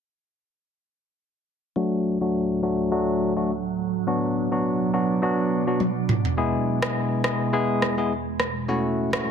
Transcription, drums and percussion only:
5.80 high tom
6.09 mid tom
6.25 floor tom
6.82 cross-stick
7.24 cross-stick
7.82 cross-stick
8.40 cross-stick
9.13 cross-stick

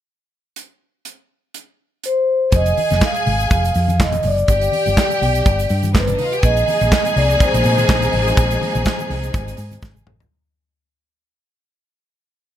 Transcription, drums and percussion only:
0.56 closed hi-hat
1.05 closed hi-hat
1.54 closed hi-hat
2.04 closed hi-hat
2.52 kick, closed hi-hat, shaker
2.66 closed hi-hat, muted conga, shaker
2.77 open hi-hat, high conga
2.90 snare, closed hi-hat, high conga, shaker
3.01 kick, snare, clap, shaker
3.14 closed hi-hat, shaker
3.26 open hi-hat, low conga
3.40 closed hi-hat, shaker
3.50 kick, closed hi-hat, muted conga, shaker
3.64 closed hi-hat, muted conga, shaker
3.74 open hi-hat, shaker
3.88 closed hi-hat, high conga, shaker
4.00 kick, snare, clap, shaker
4.12 closed hi-hat, muted conga, high conga, low conga, shaker
4.23 open hi-hat, low conga
4.38 closed hi-hat, shaker
4.48 kick, closed hi-hat, shaker
4.61 closed hi-hat, shaker
4.72 open hi-hat, high conga
4.86 closed hi-hat, high conga, shaker
4.97 kick, snare, clap, shaker
5.10 closed hi-hat, muted conga, shaker
5.21 open hi-hat, low conga
5.35 closed hi-hat, shaker
5.46 kick, closed hi-hat, muted conga, shaker
5.59 closed hi-hat, shaker
5.69 open hi-hat, shaker
5.83 closed hi-hat, high conga, shaker
5.95 kick, snare, clap, shaker
6.08 closed hi-hat, muted conga, high conga, low conga, shaker
6.18 open hi-hat, low conga
6.33 closed hi-hat, shaker
6.43 kick, closed hi-hat, muted conga, shaker
6.57 closed hi-hat, shaker
6.68 open hi-hat, high conga
6.81 closed hi-hat, high conga, shaker
6.92 kick, snare, clap, shaker
7.05 closed hi-hat, muted conga, shaker
7.17 open hi-hat, low conga
7.30 closed hi-hat, shaker
7.40 kick, closed hi-hat, muted conga, shaker
7.54 closed hi-hat, muted conga, shaker
7.63 open hi-hat, shaker
7.78 closed hi-hat, high conga, shaker
7.89 kick, snare, clap, shaker
8.02 closed hi-hat, muted conga, high conga, low conga, shaker
8.12 open hi-hat, low conga
8.27 closed hi-hat, shaker
8.37 kick, closed hi-hat, muted conga, shaker
8.51 closed hi-hat, shaker
8.61 open hi-hat, high conga
8.75 closed hi-hat, high conga, shaker
8.85 kick, snare, clap, shaker
8.99 closed hi-hat, muted conga, high conga, shaker
9.10 open hi-hat, low conga
9.23 closed hi-hat, shaker
9.34 kick, closed hi-hat, muted conga, shaker
9.48 closed hi-hat, muted conga, shaker
9.57 open hi-hat, shaker
9.71 closed hi-hat, high conga, shaker
9.82 kick, snare, shaker
9.95 muted conga, high conga, low conga, shaker
10.06 mid tom, low conga
10.20 floor tom, shaker

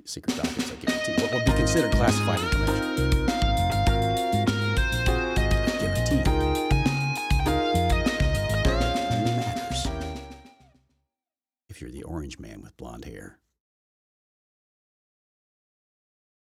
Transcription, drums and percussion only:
0.28 snare
0.43 snare
0.59 snare
0.88 snare
1.18 snare
1.47 kick, closed hi-hat
1.77 closed hi-hat
1.92 kick, closed hi-hat
2.08 snare
2.37 closed hi-hat
2.52 kick, closed hi-hat
2.67 closed hi-hat
2.82 closed hi-hat
2.97 closed hi-hat
3.12 kick, closed hi-hat
3.28 snare
3.42 kick
3.57 closed hi-hat
3.72 closed hi-hat
3.87 kick, closed hi-hat
4.02 closed hi-hat
4.17 closed hi-hat
4.32 closed hi-hat
4.47 snare
4.62 closed hi-hat
4.77 kick, closed hi-hat
4.92 closed hi-hat
5.06 kick, closed hi-hat
5.36 kick, closed hi-hat
5.51 kick, closed hi-hat
5.67 snare
5.82 closed hi-hat
5.95 closed hi-hat
6.11 closed hi-hat
6.25 kick, closed hi-hat
6.41 closed hi-hat
6.55 closed hi-hat
6.71 kick, closed hi-hat
6.86 snare
7.00 closed hi-hat
7.15 closed hi-hat
7.31 kick, closed hi-hat
7.46 closed hi-hat
7.75 closed hi-hat
7.90 kick, closed hi-hat
8.06 snare
8.20 kick, snare
8.35 closed hi-hat
8.49 closed hi-hat
8.65 kick, snare
8.80 snare
8.95 snare
9.10 snare
9.25 snare
9.41 snare
9.55 snare
9.70 snare
9.85 kick, snare
10.00 snare
10.15 snare
10.30 snare
10.45 snare
10.60 snare
10.75 snare
10.89 snare

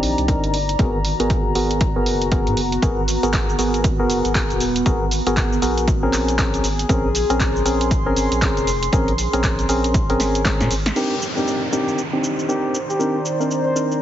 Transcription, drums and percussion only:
0.03 open hi-hat
0.18 closed hi-hat
0.28 kick, closed hi-hat
0.44 closed hi-hat
0.54 open hi-hat
0.69 closed hi-hat
0.79 kick, closed hi-hat
1.05 open hi-hat
1.20 closed hi-hat
1.30 kick, closed hi-hat
1.55 open hi-hat
1.71 closed hi-hat
1.81 kick, closed hi-hat
2.06 open hi-hat
2.22 closed hi-hat
2.32 kick, closed hi-hat
2.47 closed hi-hat
2.57 open hi-hat
2.72 closed hi-hat
2.82 kick, closed hi-hat, shaker
3.08 open hi-hat, shaker
3.23 closed hi-hat, shaker
3.33 kick, clap, closed hi-hat, shaker
3.49 shaker
3.59 open hi-hat, shaker
3.74 closed hi-hat, shaker
3.84 kick, closed hi-hat, shaker
4.10 open hi-hat, shaker
4.25 closed hi-hat, shaker
4.35 kick, clap, closed hi-hat, shaker
4.50 closed hi-hat, shaker
4.60 open hi-hat, shaker
4.76 closed hi-hat, shaker
4.86 kick, closed hi-hat, shaker
5.11 open hi-hat, shaker
5.27 closed hi-hat, shaker
5.37 kick, clap, closed hi-hat, shaker
5.53 shaker
5.62 open hi-hat, shaker
5.78 closed hi-hat, shaker
5.88 kick, closed hi-hat, shaker
6.13 clap, open hi-hat, shaker
6.28 closed hi-hat, shaker
6.38 kick, clap, closed hi-hat, shaker
6.54 closed hi-hat, shaker
6.64 open hi-hat, shaker
6.79 closed hi-hat, shaker
6.89 kick, closed hi-hat, shaker
7.15 open hi-hat, shaker
7.30 closed hi-hat, shaker
7.40 kick, clap, closed hi-hat, shaker
7.56 shaker
7.66 open hi-hat, shaker
7.81 closed hi-hat, shaker
7.91 kick, closed hi-hat, shaker
8.16 open hi-hat, shaker
8.32 closed hi-hat, shaker
8.42 kick, clap, closed hi-hat, shaker
8.57 closed hi-hat, shaker
8.67 open hi-hat, shaker
8.83 closed hi-hat, shaker
8.93 kick, closed hi-hat, shaker
9.08 closed hi-hat
9.18 open hi-hat, shaker
9.33 closed hi-hat, shaker
9.43 kick, clap, closed hi-hat, shaker
9.59 closed hi-hat, shaker
9.69 open hi-hat, shaker
9.84 closed hi-hat, shaker
9.94 kick, closed hi-hat, shaker
10.10 closed hi-hat
10.20 snare, open hi-hat, shaker
10.35 closed hi-hat, shaker
10.45 kick, snare, clap, closed hi-hat, shaker
10.61 snare, closed hi-hat, shaker
10.71 open hi-hat, shaker
10.86 snare, closed hi-hat, shaker
10.96 crash, shaker
11.22 shaker
11.38 shaker
11.48 shaker
11.73 shaker
11.88 shaker
11.98 shaker
12.24 shaker
12.39 shaker
12.49 shaker
12.75 shaker
12.90 shaker
13.00 shaker
13.26 shaker
13.41 shaker
13.51 shaker
13.76 shaker
13.92 shaker

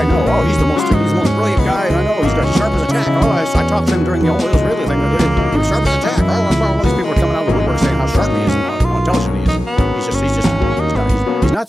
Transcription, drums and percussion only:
0.10 kick
0.26 closed hi-hat
0.58 kick, closed hi-hat, muted conga
0.91 kick, closed hi-hat, muted conga, high conga
1.24 snare, closed hi-hat, high conga
1.57 kick, open hi-hat
1.90 closed hi-hat, muted conga
2.23 closed hi-hat, low conga
2.41 snare
2.55 snare, closed hi-hat, muted conga, high conga
2.74 kick
2.89 closed hi-hat
3.22 kick, closed hi-hat, muted conga, high conga, low conga
3.55 kick, closed hi-hat
3.87 snare, closed hi-hat
4.21 high tom, high conga
4.39 snare
4.53 kick, closed hi-hat
4.86 closed hi-hat
5.19 snare, closed hi-hat, muted conga, high conga
5.37 kick
5.52 closed hi-hat
5.71 snare
5.85 kick, closed hi-hat, muted conga
6.17 kick, closed hi-hat, muted conga, high conga
6.50 snare, closed hi-hat, high conga
6.84 kick, open hi-hat
7.03 snare
7.16 kick, closed hi-hat, muted conga
7.48 closed hi-hat, low conga
7.81 snare, closed hi-hat, muted conga, high conga
8.15 kick, closed hi-hat
8.33 snare
8.47 closed hi-hat, muted conga, high conga, low conga
8.80 kick, closed hi-hat, muted conga
9.13 snare, closed hi-hat
9.46 kick, open hi-hat, high conga
9.78 kick, closed hi-hat
10.11 closed hi-hat
10.44 snare, closed hi-hat, muted conga, high conga
10.62 kick
10.77 closed hi-hat
10.95 snare
11.09 kick, closed hi-hat, muted conga
11.42 kick, closed hi-hat, muted conga, high conga

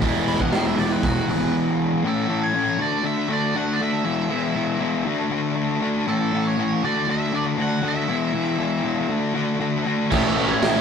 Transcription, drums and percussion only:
0.02 kick, open hi-hat
0.28 snare, open hi-hat
0.40 kick
0.52 snare, open hi-hat
0.78 open hi-hat
1.03 kick, open hi-hat
1.29 open hi-hat
10.12 kick, crash
10.62 snare, open hi-hat

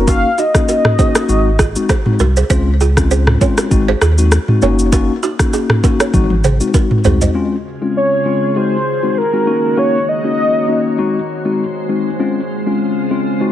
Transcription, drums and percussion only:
0.08 kick, shaker
0.38 shaker
0.55 kick, cross-stick, shaker
0.68 shaker
0.85 cross-stick, mid tom
0.99 kick, shaker
1.15 cross-stick, shaker
1.29 shaker
1.59 kick, cross-stick, shaker
1.76 shaker
1.89 kick, cross-stick, shaker
2.06 mid tom
2.19 shaker
2.36 shaker
2.50 kick, shaker
2.80 shaker
2.97 kick, cross-stick, shaker
3.11 shaker
3.27 cross-stick, mid tom
3.41 kick, shaker
3.58 cross-stick, shaker
3.71 kick, shaker
4.01 cross-stick, shaker
4.18 shaker
4.32 cross-stick, shaker
4.48 mid tom
4.62 shaker
4.79 shaker
4.92 kick, shaker
5.23 shaker
5.39 kick, cross-stick, shaker
5.53 shaker
5.69 cross-stick, mid tom
5.84 kick, shaker
6.00 cross-stick, shaker
6.14 kick, high tom, shaker
6.30 high tom
6.44 mid tom, shaker
6.60 shaker
6.74 kick, shaker
6.91 mid tom
7.04 floor tom, shaker
7.21 floor tom, shaker

